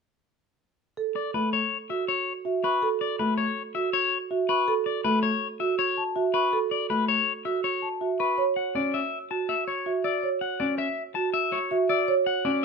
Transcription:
0.97 A4
1.16 D5
1.34 A3 B4
1.53 C#5
1.90 F#4 E5
2.08 C#5
2.45 F#4 E5
2.64 B4 C#6
2.82 A4
3.01 D5
3.19 A3 B4
3.38 C#5
3.75 F#4 E5
3.93 C#5
4.31 F#4 E5
4.49 B4 C#6
4.68 A4
4.86 D5
5.04 A3 B4
5.23 C#5
5.60 F#4 E5
5.79 C#5
5.97 A5
6.16 F#4 E5
6.34 B4 C#6
6.53 A4
6.71 D5
6.90 A3 B4
7.08 C#5
7.45 F#4 E5
7.64 C#5
7.82 A5
8.01 F#4 E5
8.19 B4 C#6
8.38 C#5
8.56 F#5
8.75 C#4 D5
8.94 E5
9.31 F#4 A5
9.49 E5
9.68 C#5 C#6
9.86 F#4 E5
10.04 D5 E6
10.23 C#5
10.41 F#5
10.60 C#4 D5
10.78 E5
11.15 F#4 A5
11.34 E5
11.52 C#5 C#6
11.71 F#4 E5
11.89 D5 E6
12.08 C#5
12.27 F#5
12.45 C#4 D5

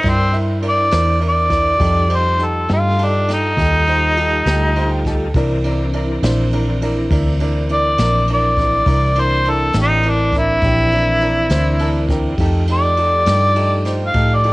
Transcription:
Already playing: D4 D#4 E4 A#4 C5
0.03 G2 E4 A#4 D5, kick, ride
0.09 C4
0.33 E4 A#4 E5, ride
0.62 E4 A#4 D5, ride
0.69 D5
0.91 E2 E4 A#4 C5, snare, ride
1.20 E4 A#4 D5, ride
1.29 D5
1.49 E4 A#4 D5, kick, snare, ride
1.76 G3 D#4 F4 G4 A4, kick
1.80 F2 D#4 A4, ride
2.09 D#4 G4 C5, ride
2.16 C5
2.39 D#4 G4 A4, ride
2.44 A4
2.68 G2 D#4 G4 A4, snare, ride
2.73 F4
2.98 D#4 G4 A4, ride
3.05 D4
3.28 D#4 G4 A4, snare, ride
3.33 D#4
3.57 D#2 D#4 G4 A4, kick, ride
3.87 D#4 G4 C5, ride
4.17 D#4 G4 A4, ride
4.46 D2 D#4 G4 A4, snare, ride
4.76 D#4 G4 C5 D#5, ride
4.91 G5
5.05 D#4 G4 A4 A5, kick, snare, ride
5.34 C2 E3 C4 D4 E4 A#4, kick, ride
5.64 D4 E4 A#4, ride
5.93 D4 E4 A#4, ride
6.22 A#1 D4 E4 C5, snare, ride
6.52 D4 E4 A#4, ride
6.81 D4 E4 A#4, ride
7.10 D2 D4 E4 A#4, kick, ride
7.40 D4 E4 A#4, ride
7.69 D4 E4 A#4 D5, ride
7.98 A#1 D4 E4 A#4, snare, ride
8.28 D4 E4 A#4, ride
8.34 D5
8.57 D4 E4 A#4, kick, ride
8.86 C2 E3 C4 D4 E4 A#4, kick, ride
9.15 D4 E4 A#4, ride
9.21 C5
9.45 D4 E4 A#4, ride
9.50 A4
9.73 A1 D4 E4 G4, snare, ride
9.82 D#4
10.03 D4 E4 A#4, ride
10.09 D4
10.32 D4 A#4, kick, ride
10.36 E4
10.61 A#1 D4 E4 G4, kick, ride
10.92 D4 E4 A#4, ride
11.21 D4 E4 A#4, ride
11.50 D2 D4 E4 C5, snare, ride
11.79 D4 E4 A#4 A5, ride
12.09 D4 E4 A#4 G5, kick, snare, ride
12.37 F2 F3 A3 D#4 G4 A4, kick, ride
12.68 D#4 G4 A4, ride
12.72 D5
12.97 D#4 G4 A4, ride
13.26 G2 D#4 G4 A4, snare, ride
13.56 D#4 G4 A4, ride
13.85 D#4 G4 C5, snare, ride
14.06 F5
14.14 A2 D#4 G4 A4, kick, ride
14.35 D5
14.44 D#4 G4 A4, ride

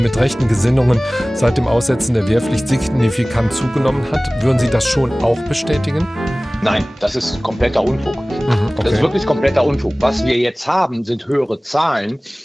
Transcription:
Already playing: G#1
0.03 A4, ride
0.13 G1 F4, ride
0.29 G3 A#3 D4 E4 F4 A4, muted upright bass stroke
0.39 F1 F4, hi-hat pedal, ride
0.56 G3 C4 D4 E4 G4, ride
0.66 C2, ride
0.80 G4
0.89 G1 A#4
0.93 D5, hi-hat pedal, ride
1.10 C5, ride
1.20 D2 F#3 C#4 D4 E4 A4, ride
1.24 C#5
1.37 A4, snare
1.47 E2 F#4, hi-hat pedal, ride
1.63 C#4, kick, crash
1.73 F#2
1.89 F#3 C#4 D4 E4 A4
2.00 E2, hi-hat pedal, ride
2.20 D4
2.27 D#2 D#4, ride
2.36 snare
2.42 F#3 A3 C#4 D#4 A4, snare
2.53 C#2, hi-hat pedal, ride
2.69 F#3 C4 D4 E4 A4, ride
2.81 D2
2.99 A4
3.07 E2, hi-hat pedal
3.11 B4
3.24 snare
3.34 C#2 B3, kick, crash
3.49 G#3 B3 C#4 E4 G#4, muted upright bass stroke, snare
3.61 A1, hi-hat pedal, ride
3.76 G#3 B3 C#4 E4 G#4, ride
3.87 G#1 C#4, ride
4.04 muted upright bass stroke
4.14 E1 F#5, hi-hat pedal, ride
4.30 D#5, ride
4.40 F#1 E5, ride
4.56 F#3 A#3 C#4 E4 G#4 D#5
4.67 A#1 C#5, hi-hat pedal, ride
4.83 C5, ride
4.93 C#2 A#4, ride
5.09 F#3 A#3 C#4 E4 G#4 A#4
5.20 D#2 F#4, hi-hat pedal, ride
5.36 F4, ride
5.46 F2 E4, ride
5.62 F3 A3 C4 E4 G4
5.73 G2 C4, hi-hat pedal, ride
5.88 D4, ride
5.98 F2 E4, ride
6.15 F3 A3 C4 E4 F4 G4
6.27 C3, hi-hat pedal, ride
6.35 A2
6.43 F2 D4, ride
6.53 B2, ride
6.62 A2
6.69 F#2 D3 A3 B3 C#4 F#4, ride
6.78 A2, hi-hat pedal, ride
6.96 muted upright bass stroke, ride
7.06 E2, ride
7.22 E3 G#3 B3 D4 E4
7.32 G#2, snare, hi-hat pedal
7.50 snare
7.59 A2 E3 A3 B3 C#4 G#4, kick, crash
7.86 C#2 C#4, hi-hat pedal, ride
8.03 G#4, ride
8.13 A1 E4, ride
8.29 E3 A3 B3 C#4 F#4 G#4, ride
8.39 B1 G#4, hi-hat pedal, ride
8.55 muted upright bass stroke, ride
8.66 D#2 D#4, ride
8.83 F#3 A3 C#4 D#4 A4, kick
8.93 C#2 F#4, hi-hat pedal, ride
9.11 G#4, ride
9.20 D2 A4, ride
9.36 F#3 C4 D4 E4 A4
9.46 F#2, hi-hat pedal, ride
9.63 G#3 B3 C#4 E4 G#4
9.72 C#2, ride
9.90 ride
10.00 D2 G#4, hi-hat pedal, ride
10.16 E4, kick, ride
10.26 E2

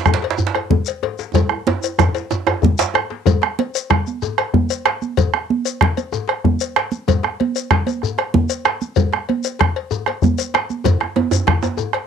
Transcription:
0.06 bombo rim, bombo low, djembe tone, low conga, djembe bass, shekere
0.14 djembe slap
0.22 cowbell, djembe slap
0.30 djembe slap
0.38 djembe slap, high conga, djembe bass, shekere
0.47 djembe slap
0.55 bombo rim, cowbell, djembe tone
0.70 bombo low, high conga, djembe bass, low conga
0.86 cowbell, shekere
1.03 cowbell, djembe tone
1.18 djembe slap, shekere
1.34 bombo low, cowbell, djembe tone, low conga, djembe bass, shekere
1.49 bombo rim, djembe slap, djembe tone
1.67 cowbell, djembe slap, high conga, djembe tone
1.83 cowbell, shekere
1.98 bombo rim, bombo low, djembe slap, djembe tone, high conga, djembe bass, low conga, shekere
2.15 cowbell, djembe slap, shekere
2.31 bombo rim, djembe tone, high conga, shekere
2.47 bombo rim, cowbell, djembe tone
2.62 bombo low, djembe slap, high conga, djembe bass, low conga, shekere
2.78 bombo rim, cowbell, djembe slap, shekere
2.94 bombo rim, cowbell, djembe tone
3.10 bombo rim, djembe slap, high conga
3.26 bombo low, cowbell, djembe tone, high conga, djembe bass, low conga, shekere
3.42 bombo rim, djembe slap, high conga
3.59 cowbell, high conga
3.75 cowbell, shekere
3.90 bombo rim, bombo low, djembe slap, low conga
4.07 high conga, shekere
4.22 bombo rim, djembe tone, djembe bass, shekere
4.38 bombo rim, cowbell, djembe slap
4.54 bombo rim, bombo low, high conga, low conga
4.70 cowbell, shekere
4.85 bombo rim, cowbell, djembe slap
5.02 high conga, shekere
5.17 bombo low, cowbell, djembe tone, high conga, djembe bass, low conga, shekere
5.34 bombo rim, djembe slap, high conga
5.50 high conga
5.65 cowbell, shekere
5.81 bombo rim, bombo low, djembe slap, low conga
5.97 cowbell, high conga, shekere
6.12 bombo rim, djembe tone, djembe bass, shekere
6.28 bombo rim, cowbell, djembe slap
6.44 bombo rim, bombo low, high conga, low conga
6.60 cowbell, shekere
6.76 bombo rim, cowbell, djembe slap
6.92 high conga, shekere
7.08 bombo low, cowbell, djembe tone, high conga, djembe bass, low conga, shekere
7.23 bombo rim, djembe slap, high conga
7.40 cowbell, high conga
7.56 cowbell, shekere
7.71 bombo rim, bombo low, djembe slap, low conga
7.87 cowbell, high conga, shekere
8.02 bombo rim, djembe tone, djembe bass, shekere
8.18 bombo rim, cowbell, djembe slap
8.34 bombo rim, bombo low, high conga, low conga
8.50 cowbell, shekere
8.65 bombo rim, cowbell, djembe slap
8.81 high conga, shekere
8.96 bombo low, cowbell, djembe slap, djembe tone, djembe bass, low conga, shekere
9.13 bombo rim, djembe slap, high conga
9.28 cowbell, djembe slap, high conga
9.44 cowbell, djembe slap, shekere
9.59 bombo rim, bombo low, djembe slap, low conga
9.76 bombo rim, cowbell
9.91 djembe slap, djembe tone, djembe bass, shekere
10.06 bombo rim, cowbell, djembe slap, high conga
10.22 bombo low, djembe slap, high conga, low conga, shekere
10.38 cowbell, djembe slap, shekere
10.54 bombo rim, cowbell, djembe slap, high conga
10.69 djembe slap, high conga, shekere
10.84 bombo low, cowbell, djembe tone, high conga, djembe bass, low conga, shekere
11.00 bombo rim, djembe slap, high conga
11.16 cowbell, djembe tone, high conga
11.31 cowbell, djembe bass, shekere
11.47 bombo rim, bombo low, djembe slap, low conga
11.62 cowbell, djembe tone, high conga, shekere
11.77 bombo rim, djembe tone, djembe bass, shekere
11.93 bombo rim, cowbell, djembe slap

